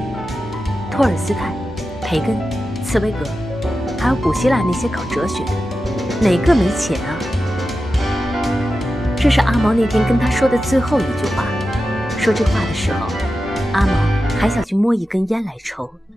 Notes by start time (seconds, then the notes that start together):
Already playing: B2 G3 A3 D#4 G4 G5
0.13 G3 B3 D#4 A4
0.18 A5
0.28 A2 B2 A3 D#4 G4 A#5, kick, hi-hat pedal, ride
0.52 B5, ride
0.65 G2 E3 B3 D4 G4 A5, kick, ride
0.88 F#3 D4 E4 B4 F#5
0.92 E3 D4 G5
1.02 F#2 E3 B3 D4 G4 B5, kick, hi-hat pedal, ride
1.27 A5, ride
1.40 E2 E3 F#3 G3 B3 D4 G4 G5, kick
1.66 B4
1.76 D2 E3 B3 D4 G4 D5, kick, hi-hat pedal, ride
2.02 F#5, snare, ride
2.13 A1 A2 G3 B3 C#4 E4 A4 G5, kick, ride
2.18 E4
2.40 E5
2.51 G1 A2 G3 C#4 E4, kick, hi-hat pedal, ride
2.75 ride
2.89 B1 A2 G3 C#4 E4, kick, ride
3.13 G3 C#4 E4 B4
3.25 A1 A2 G3 C#4 E4 E5, kick, hi-hat pedal, ride
3.50 C#5
3.62 D2 D3 F#3 A3 C4 D4 E4 F#4 A4 D5, kick, ride
3.86 F#5, snare
3.96 C2 D3 G#5, kick, hi-hat pedal, ride
4.00 A3 C4 F#4 A5
4.12 A1
4.23 F#1 C6
4.34 B1 B2 A3 C4 D#4 B5, kick, ride
4.38 D#4
4.60 C6
4.73 D#2 B2 A3 C4 D#4 A5, kick, hi-hat pedal, ride
4.97 B5, snare, ride
5.10 E2 E3 G3 D4 F#4 G4 B4 C#6, kick, ride
5.34 A5
5.47 G2 E3 D4 G4 B4 F#5, kick, hi-hat pedal, ride
5.71 D5, ride
5.84 A2 G3 A3 B3 C#4 G4 C#5, snare
5.88 B4
5.97 snare
6.09 A3 C#4 G4 B4, snare
6.21 B2 G3 A3 C#4 E4 G4 B4, snare, hi-hat pedal
6.25 C#4 E5
6.46 E3 G3 B3 C#4 E4 G4 C#5, kick, crash
6.58 D2 D3 F#3 A3 C4 D4 F#4, kick
6.63 C4 F#4 A4 D5
6.86 C4 E4 F#4 A4 E5
6.95 E2 D3 A3 C4 D4 F#4 A4 C5 F#5, kick, hi-hat pedal, ride
7.19 C3 A3 F#4 C5, muted upright bass stroke, snare, ride
7.23 F#3 D5 A5
7.33 F#2 D3 A3 C4 F#4, kick, ride
7.37 D4 A4 C5 F#5
7.45 snare
7.57 A3 D4 F#4 C5, snare
7.69 D2 D3 A3 C4 F#4, kick, hi-hat pedal, ride
7.94 B3 D4 G4, kick, crash
7.99 F4 B4 D5 G5
8.06 G1 G2 F3 G3 B3 D4 F4 B4
8.10 D4
8.32 B3 D4 F4 G4 B4 F5
8.43 A1 G2 F3 G3 B3 D4 F4 B4, kick, hi-hat pedal, ride
8.69 C4 E4 F4 A4 E5
8.80 B1 G2 F3 B3 D4 F4 G4 D5, kick, ride
9.05 kick
9.17 C2 G2 F3 B3 D4 F4, kick, hi-hat pedal, ride
9.22 D4 G4 B4 F5
9.41 A3 C4 D4 F4 C5, ride
9.53 D2 D3 F#3 A3 C4 D4 F#4 A4, kick, ride
9.58 D5
9.79 C4 E4 F#4 A4 E5
9.90 C2 D3 A3 C4 D4 F#4 A4 C5 F#5, kick, hi-hat pedal, ride
10.16 C3 F#3 A3 F#4 C5 D5 A5
10.26 D2 D3 A3 C4 F#4, kick, ride
10.30 D4 F#4 A4 C5 F#5
10.51 F#3 C4 D4 A4
10.63 E2 D3 A3 C4 F#4, kick, hi-hat pedal, ride
10.88 F#3 A3 D4, ride
10.94 C4 F#4 A4 D5
11.00 F#2 D3 A3 C4 F#4, kick, ride
11.24 F#3 A3, snare, ride
11.28 C3 F#4 C5 D5 A5
11.36 G2 D3 A3 C4 F#4, hi-hat pedal
11.60 G4, ride
11.65 E4 A4 C5 G5
11.73 A2 C3 D3 F#3 A3 C4 F#4, kick, ride
11.77 F#4 C5 D5 A5
12.09 F#2 D3 A3 C4 F#4, snare, hi-hat pedal
12.15 D4 A4 C5 F#5
12.22 snare
12.34 F#3 A3 D4, snare
12.40 C4 F#4 A4 D5
12.46 G2 F3 B3 D4 E4, kick, crash
12.52 C4 F4 A4 E5
12.82 F2 G2 F3 B3 D4 G4, kick, hi-hat pedal, ride
12.88 F4 B4 D5 G5
13.07 D3 F3 B3, snare
13.12 G4 D5 F5 B5
13.19 D2 G2 F3 B3 D4 F4, kick, ride
13.25 D4 G4 B4 F5
13.43 F3 B3 D4 G4
13.56 G1 G2 F3 B3 D4, kick, hi-hat pedal, ride
13.81 B3 D4 G4, kick, crash
13.86 F4 B4 D5 G5
13.94 G#1 G#2 F3 B3 D4
14.19 B3 D4 F4 G#4 B4 F5
14.30 A#1 G#2 F3 B3 D4, kick, hi-hat pedal, ride
14.56 C#4 E4 G4 A#4 E5